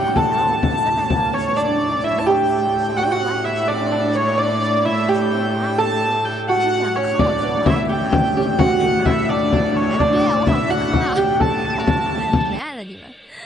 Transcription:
Already playing: A2 G4 G5
0.16 A4 A5, frame drum
0.63 frame drum
1.10 frame drum
1.33 C#4 C#5, frame drum
1.56 A2 D4 D5
2.04 E4 E5
2.19 A5
2.26 G4 G5
2.97 F#4 F#5
3.03 G5
3.11 F#4 F#5
3.44 E4 E5
3.68 D4 D5
3.92 D4
4.15 C#4 C#5
4.38 D4 D5
4.85 E4 E5
5.09 G4 G5
5.78 A4 A5
6.25 G5
6.49 F#4 F#5
6.96 C#4 C#5
7.19 A2 D4 D5, frame drum
7.42 D4
7.66 E4 E5, frame drum
7.89 G4 G5, frame drum
8.12 frame drum
8.36 G4, frame drum
8.59 F#4 F#5, frame drum
9.06 E4 E5, frame drum
9.29 D4 D5, frame drum
9.52 D4, frame drum
9.77 C#5, frame drum
10.00 D4 D5, frame drum
10.47 E4 E5, frame drum
10.70 F#4 F#5, frame drum
10.93 F#4, frame drum
11.16 G4 G5, frame drum
11.40 A4 A5, frame drum
11.87 frame drum
12.33 frame drum

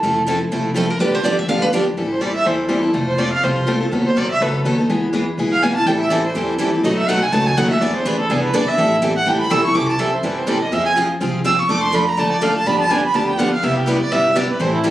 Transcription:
Already playing: A5
0.03 F1 F3 A3 C4 E4 A4
0.27 F3 A3 C4 E4 A4
0.52 C2 F3 A3 C4 E4 A4
0.74 F3 A3 C4 E4 A4
0.90 A#4
0.99 G1 D3 F3 B3 D4 G4 B4
1.15 C5
1.23 D3 F3 B3 D4 G4 D5
1.39 E5
1.48 D2 D3 F3 B3 D4 G4 F5
1.62 B4
1.72 D3 F3 B3 D4 G4
1.97 A1 E3 G3 C4 E4 A4
2.11 C5
2.21 E3 G3 C4 E4 A4 D5
2.35 E5
2.44 E2 E3 G3 C4 E4 A4 C5
2.68 E3 G3 C4 E4 A4
2.82 C4 E4 A4
2.93 F1 F3 A3 C4 F4 A4
3.07 C5
3.18 F3 A3 C4 F4 A4 D5
3.33 F5
3.43 C2 F3 A3 C4 F4 A4 C5
3.67 F3 A3 C4 F4 A4
3.80 C4 F4 A4
3.92 D#2 D#3 F#3 B3 D#4 A4
4.06 C5
4.16 B1 D#3 F#3 B3 D#4 A4 D5
4.31 E5
4.41 C#2 D#3 F#3 B3 D#4 A4 B4
4.65 D#2 D#3 F#3 B3 D#4 A4
4.78 B3 D#4 A4
4.90 E2 E3 G#3 B3 E4 G#4
5.13 E3 G#3 B3 E4 G#4
5.38 B1 E3 G#3 B3 E4 G#4
5.52 F5
5.63 E3 G#3 B3 E4 G#4 G#5
5.75 B3 E4 G#4 A5
5.86 A1 E3 G3 C4 E4 A4 G5
6.00 E5
6.10 E3 G3 C4 E4 A4 D5
6.23 C5
6.35 E2 E3 G3 C4 E4 A4
6.59 E3 G3 C4 E4 A4
6.74 C4 E4 A4
6.83 B1 B2 F#3 A3 D#4 F#4 B4 D#5
6.97 E5
7.08 B2 F#3 A3 D#4 F#4 B4 F#5
7.22 G#5
7.32 C#2 B2 F#3 A3 D#4 F#4 B4 A5
7.46 G#5
7.57 D#2 B2 F#3 A3 D#4 F#4 B4 F#5
7.69 A3 D#4 F#4 E5
7.81 E2 E3 B3 D4 G#4 B4 D5
7.95 C5
8.05 D2 E3 B3 D4 G#4 B4
8.19 A4
8.29 C2 E3 B3 D4 G#4 B4
8.44 B4
8.54 B1 E3 B3 D4 G#4 B4 D5
8.68 B3 D4 G#4 E5
8.78 A1 E3 G3 C4 E4 A4
9.02 E3 G3 C4 E4 A4
9.17 F#5
9.26 A1 E3 G3 C4 E4 A4 G5
9.40 B5
9.50 B1 E3 G3 C4 E4 A4 E6
9.64 C4 E4 A4 C#6
9.75 C2 C3 E3 G3 C4 E4 A4 D6
9.89 A5
9.99 C3 E3 G3 C4 E4 A4 E5
10.13 C5
10.23 G1 C3 E3 G3 C4 E4 A4 B4
10.38 C5
10.47 C3 E3 G3 C4 E4 A4 D5
10.62 D#5
10.71 F2 F3 C4 F4 G#4 E5
10.86 G#5
10.96 F3 C4 F4 G#4
11.20 C2 F3 C4 F4 G#4
11.45 F3 C4 F4 G#4 E6
11.59 C#6
11.69 F2 F3 A3 D4 A4 D5 D6
11.83 C6
11.93 F3 A3 D4 A4 D5 B5
12.09 A#5
12.17 D3 F3 A3 D4 A4 D5 A5
12.32 D5
12.42 F3 A3 D4 A4 D5 F5
12.56 A5
12.66 G2 D3 F3 B3 D4 G4 B5
12.80 A5
12.89 D3 F3 B3 D4 G4 G#5
13.05 B5
13.14 D2 D3 F3 B3 D4 G4 A5
13.28 G5
13.37 D3 F3 B3 D4 G4 F#5
13.53 F5
13.63 C2 C3 G3 B3 E4 G4 E5
13.77 G4
13.86 C3 G3 B3 E4 G4 B4
14.01 D5
14.11 G1 C3 G3 B3 E4 G4 E5
14.35 C3 G3 B3 E4 G4 D5
14.49 B4
14.60 A1 E3 G3 C4 E4 A4 C5
14.74 E4
14.84 E3 G3 C4 E4 G4 A4

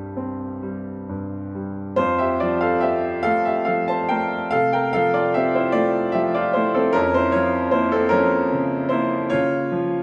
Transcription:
Already playing: G2 G3 G4 E5
0.17 C4
0.63 G3
1.09 G2
1.55 G3
1.96 F2 F4 C5
2.18 G4 E5
2.40 F3 F4 D5
2.61 A4 F5
2.81 C4 G4 E5
3.23 A3 A4 F5
3.45 G4 E5
3.65 F3 A4 F5
3.88 C5 A5
4.09 A3 A#4 G5
4.51 C3 A4 F5
4.73 A#4 G5
4.93 F3 A4 F5
5.14 F4 D5
5.34 C4 G4 E5
5.55 E4 C5
5.72 A3 F4 D5
6.12 F3 G4 E5
6.35 F4 D5
6.53 A3 E4 C5
6.74 C4 A4
6.93 F2 C#4 A#4
7.14 E4 C5
7.32 F3 F4 C#5
7.71 A#3 E4 C5
7.92 C4 A4
8.09 F3 C#4 A#4
8.53 C#3
8.89 A#3 E4 C5
9.30 C#3 F4 C#5
9.72 F3

